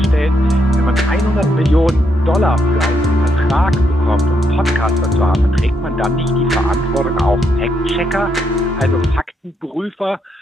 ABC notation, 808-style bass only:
X:1
M:4/4
L:1/8
Q:1/4=130
K:F
V:1 name="808-style bass" clef=bass
C,,6 C, C,, | D,,4- D,, D,,2 D,, | D,,6 D,, C,, | F,,,4 C,, F,,,2 F,,, |
F,,,6 F,, F,,, |]